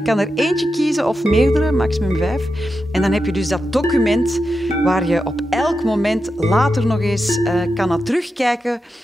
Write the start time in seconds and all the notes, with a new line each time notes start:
Already playing: D3 D4 D#4
0.39 D#4 F4
1.25 A4
1.30 D2
2.10 D#4 A4
2.97 D4
3.84 D#4 F4
4.70 D4
5.56 D#4 F4
6.43 A2 A4
7.29 D#4 F4